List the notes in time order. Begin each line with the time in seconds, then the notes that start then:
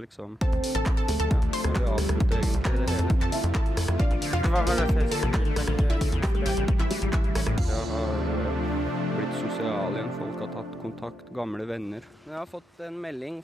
0.41 C4 A4 C5 A5, kick, closed hi-hat
0.52 D2 C3 F3 A3 D4, closed hi-hat
0.64 open hi-hat
0.75 A1 A4 A5, closed hi-hat
0.86 kick, cross-stick, clap, closed hi-hat
0.97 C3 F3 A3 D4 A4 A5, closed hi-hat
1.08 D2 C3 F3 A3 D4 A4, open hi-hat
1.20 D2 C3 F3 A3 D4 A4 A5, closed hi-hat
1.31 kick, closed hi-hat
1.42 D2 C3 F3 A3 D4, closed hi-hat
1.53 C5 C6, open hi-hat
1.64 D2, cross-stick, closed hi-hat
1.75 C3 F3 G3 A3 D4 G4, kick, clap, closed hi-hat
1.87 C3 F3 A3 D4, closed hi-hat
1.98 D2 C3 F3 A3 D4, cross-stick, open hi-hat
2.09 D2 C3 F3 A3 D4, cross-stick, closed hi-hat
2.20 kick, closed hi-hat
2.32 F2 C3 F3 A3 F4 A4 A5, closed hi-hat
2.43 kick, open hi-hat
2.54 C2, closed hi-hat
2.65 C4 A#4 C5 A#5, kick, cross-stick, clap, closed hi-hat
2.76 C3 F3 A3 F4, closed hi-hat
2.88 F2 C3 F3 A3 F4 A4 A5, open hi-hat
2.99 F2 C3 F3 A3 F4, closed hi-hat
3.10 kick, closed hi-hat
3.21 F2 C3 F3 A3 F4 A4 A5, clap, closed hi-hat
3.32 E4 E5, open hi-hat
3.44 F2, closed hi-hat
3.55 C3 F3 A3 F4 A4 A5, kick, clap, closed hi-hat
3.66 C3 F3 A3 F4, closed hi-hat
3.77 F2 C3 F3 A3 F4, cross-stick, open hi-hat
3.88 F2 C3 F3 A3 F4, cross-stick, closed hi-hat
3.99 D3 D4 F4 D5 F5, kick, closed hi-hat
4.11 A#1 D3 E3 F3 A#3 F4, closed hi-hat
4.22 D3, open hi-hat
4.33 F2 C3 F4 F5, closed hi-hat
4.44 E3, kick, cross-stick, clap, closed hi-hat
4.55 D3 F3 A3 A#3 F4 F5, closed hi-hat
4.66 A#1 D3 F3 A#3 F4 A#4, open hi-hat
4.78 A#1 D3 F3 A#3 F4 G4 G5, closed hi-hat
4.89 D3, kick, closed hi-hat
5.00 A#1 D3 F3 A#3 D4 F4, closed hi-hat
5.11 D3 A4 A5, open hi-hat
5.23 A#1 C3, cross-stick, closed hi-hat
5.34 D3 F3 A3 A#3 F4 A4, kick, clap, closed hi-hat
5.45 D3 F3 A3 A#3 F4, closed hi-hat
5.56 A#1 D3 F3 A#3 F4, cross-stick, open hi-hat
5.67 A#1 D3 F3 A#3 F4, cross-stick, closed hi-hat
5.79 C#3, kick, closed hi-hat
5.90 A1 C#3 E3 A3 E4 E5, closed hi-hat
6.01 C#3, kick, open hi-hat
6.12 E2 C#3, closed hi-hat
6.23 G3 G4 G5, kick, cross-stick, clap, closed hi-hat
6.35 C#3 E3 A3 E4, closed hi-hat
6.46 A1 C#3 E3 A3 E4 G4 G5, open hi-hat
6.57 A1 C#3 E3 A3 E4, closed hi-hat
6.68 C#3, kick, closed hi-hat
6.79 A1 C#3 E3 A3 C#4 E4 E5, clap, closed hi-hat
6.90 E3 G3 G4, open hi-hat
7.02 A1 G3, closed hi-hat
7.13 C#3 E3 A3 E4 E5, kick, clap, closed hi-hat
7.24 C#3 E3 A3 E4, closed hi-hat
7.35 A1 C#3 E3 A3 C#4 E4, cross-stick, open hi-hat
7.47 A1 A2 C#3 E3 A3 E4, cross-stick
7.58 D2 C3 D3 F3 A3 D4 F4 F5, kick, floor tom, crash